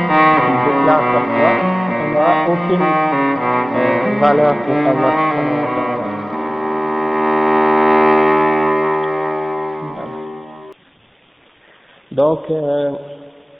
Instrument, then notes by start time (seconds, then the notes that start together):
cello
Already playing: F3
0.11 D#3
0.39 B2
0.69 C#3
0.98 B2
1.29 A#2
1.60 F#3
1.89 A#2
2.19 D#3
2.50 F3
2.80 D#3
3.12 C#3
3.39 B2
3.72 A#2
4.04 G#3
4.36 A#2
4.67 D3
4.97 D#3
5.31 D3
5.66 B2
6.00 G#2
6.35 D#2